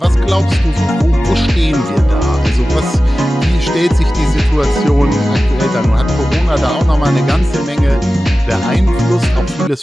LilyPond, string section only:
\new Staff \with { instrumentName = "String section" } { \time 4/4 \key des \mixolydian \tempo 4 = 124 << { bes''1 | ces'''1~ | ces'''1~ | ces'''2.~ ces'''8 bes''8~ |
bes''1 | } \\ { f''1 | <f' ees''>2.~ <f' ees''>8 <aes' ges''>8~ | <aes' ges''>1 | <f' ees''>2.~ <f' ees''>8 f''8~ |
f''1 | } >> }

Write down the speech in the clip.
was glaubst du so, wo, wo stehen wir da? Also was, wie stellt sich die Situation aktuell da? Nun hat Corona da auch nochmal eine ganze Menge beeinflusst, auch vieles